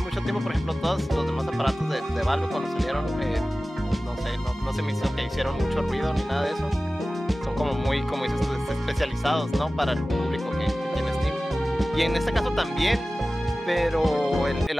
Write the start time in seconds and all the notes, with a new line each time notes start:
Already playing: C#3 G#3 A#3 C4 F4 A#4 G#5 C6 C#6
0.12 A#1, muted clean electric guitar stroke, closed hi-hat
0.25 A#2 C#3 G#3 A#3 C4 G#4, closed hi-hat
0.39 muted clean electric guitar stroke, closed hi-hat
0.53 D#2, muted clean electric guitar stroke, kick, snare
0.68 G#4 C#5, muted clean electric guitar stroke, snare
0.83 D2 G4 C5, snare
0.96 D#4 G#4, muted clean electric guitar stroke, snare
1.09 D#2 D#3 G3 A#3 C#4 F4 G4 A#4 C#5 F5 C#6 D#6, kick, closed hi-hat
1.24 muted clean electric guitar stroke, closed hi-hat
1.39 G4, muted clean electric guitar stroke, closed hi-hat
1.52 A#2 F4 G4 C#5, closed hi-hat
1.67 muted fingered electric bass stroke, kick, snare, closed hi-hat
1.80 D#3, muted clean electric guitar stroke
1.94 F4 G4 C#5, open hi-hat
2.08 D#2, muted clean electric guitar stroke, snare, closed hi-hat
2.22 F2 G4, kick, closed hi-hat
2.37 muted clean electric guitar stroke
2.50 D#3 G3 A#3 C#4 F4 G4 C#5, closed hi-hat
2.65 muted clean electric guitar stroke, closed hi-hat
2.78 muted clean electric guitar stroke, kick, snare, closed hi-hat
2.92 A#1 F4 G4 D#5
3.05 G#1 D#3 G#3 A#3 C4 D#4 F4 A#4 A#5 C6, closed hi-hat
3.21 G1, muted clean electric guitar stroke, closed hi-hat
3.34 G#1 C4 F4 A#4, kick, closed hi-hat
3.47 muted clean electric guitar stroke, closed hi-hat
3.62 muted clean electric guitar stroke, closed hi-hat
3.77 G#1 C4 F4 A#4, closed hi-hat
3.92 A#1, kick, snare, closed hi-hat
4.03 muted clean electric guitar stroke, closed hi-hat
4.18 G#1 C4 F4 C5, open hi-hat
4.32 muted clean electric guitar stroke, closed hi-hat
4.46 muted clean electric guitar stroke, kick, closed hi-hat
4.59 G#1, muted clean electric guitar stroke
4.75 G#2 D#4 G#4, closed hi-hat
4.88 G4 C5, muted clean electric guitar stroke, closed hi-hat
5.01 C2 C4 F4 A#4 D#5, kick, snare, closed hi-hat
5.17 C5 F5, muted clean electric guitar stroke, closed hi-hat
5.31 E1 G4 C5, muted clean electric guitar stroke, closed hi-hat
5.45 C4 D#4 F4 G#4 A#4, closed hi-hat
5.58 F1 F3 G#3 A#3 D#4 G4 G#4 A#4 G5 D#6, kick, closed hi-hat
5.64 A#4
5.72 muted clean electric guitar stroke
5.87 muted clean electric guitar stroke, closed hi-hat
5.92 G4
6.00 C2 D#4 G#4 A#4, closed hi-hat
6.16 G#4, kick, snare, closed hi-hat
6.29 F2, muted clean electric guitar stroke, closed hi-hat
6.43 D#4 G#4 A#4, open hi-hat
6.58 D#2, muted clean electric guitar stroke, closed hi-hat
6.71 F2 D#4, kick, closed hi-hat
6.86 muted clean electric guitar stroke
7.00 F3 G#3 A#3 D#4 F4 G4 G#4 A#4, closed hi-hat
7.13 muted clean electric guitar stroke, closed hi-hat
7.29 A#4, muted clean electric guitar stroke, kick, snare, closed hi-hat
7.41 G#1 D#4 G#4 C5
7.56 A#1 F3 A#3 C4 C#4 G#4 A#4 C5 G#5 C6 C#6, closed hi-hat
7.71 A1, muted clean electric guitar stroke, closed hi-hat
7.85 A#1 C#4 G#4 C5, kick, closed hi-hat
7.99 muted clean electric guitar stroke
8.12 muted clean electric guitar stroke, closed hi-hat
8.25 A#1 C#4 G#4 C5, closed hi-hat
8.41 C2, kick, snare, closed hi-hat
8.54 muted clean electric guitar stroke
8.68 A#1 C#4 G#4 C#5, open hi-hat
8.82 muted clean electric guitar stroke, closed hi-hat
8.96 muted clean electric guitar stroke, kick, closed hi-hat
9.10 A#1, muted clean electric guitar stroke
9.25 A#2 F3 A#3 C4 C#4 G#4, closed hi-hat
9.37 muted clean electric guitar stroke, closed hi-hat
9.53 D#2 C#4 G#4 C5 A#5, kick, snare, closed hi-hat
9.67 muted clean electric guitar stroke, closed hi-hat
9.82 D2 F3 A#3 C4 C#4 G#4, muted clean electric guitar stroke, open hi-hat
9.96 C#4 G#4 C5, closed hi-hat
10.09 D#2 D#3 F3 A#3 C#4 D#4 F4 G4 A#4 C#5 G5, kick, crash
10.24 muted clean electric guitar stroke
10.38 C5, muted clean electric guitar stroke, closed hi-hat
10.51 D#2 F4 G4 C#5, closed hi-hat
10.67 kick, snare
10.79 muted clean electric guitar stroke, closed hi-hat
10.92 C#2 F4 G4 C#5, open hi-hat
11.08 muted clean electric guitar stroke, closed hi-hat
11.21 C#5, kick, closed hi-hat
11.36 muted clean electric guitar stroke, closed hi-hat
11.50 C2 F4 G4 A#4 C#5, closed hi-hat
11.65 muted clean electric guitar stroke, closed hi-hat
11.79 F3 A#3 C#4 D#4 G4, muted clean electric guitar stroke, kick, snare
11.93 A#1 F4 G4 D#5, closed hi-hat
12.06 G#1 C3 F3 G#3 A#3 C4 D#4 F4 G#4 A#4 G#5, closed hi-hat
12.21 G1, muted clean electric guitar stroke, closed hi-hat
12.34 G#1 C4 F4 G#4 A#4, kick, closed hi-hat
12.49 muted clean electric guitar stroke
12.63 F4, muted clean electric guitar stroke, closed hi-hat
12.77 G#1 C4 F4 A#4, closed hi-hat
12.92 kick, snare
13.05 muted clean electric guitar stroke, closed hi-hat
13.19 A#1 C4 F4 A#4 C5, open hi-hat
13.34 muted clean electric guitar stroke, snare, closed hi-hat
13.48 kick, closed hi-hat
13.62 muted clean electric guitar stroke
13.76 G#1 C4 F4 A#4, closed hi-hat
13.90 muted clean electric guitar stroke, closed hi-hat
14.03 F3 A#3 C4 D#4 F4 G#4 A#4 C5 C6, kick, snare
14.18 muted clean electric guitar stroke
14.31 E1 F3 A#3 C4 D#4 G#4, muted clean electric guitar stroke, closed hi-hat
14.45 C4 F4 A#4, closed hi-hat
14.60 F1 D#3 F3 G#3 A#3 D#4 G4 G#4 A#4 D#5 G5 D#6, kick, closed hi-hat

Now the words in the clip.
mucho tiempo, por ejemplo, todos los demás aparatos de, de Valve cuando salieron, eh, no sé, no, no se me hizo que hicieron mucho ruido ni nada de eso. Son como muy, como dices tú, es- especializados, ¿no? Para el público que, que tiene Steam. Y en este caso también, pero el, el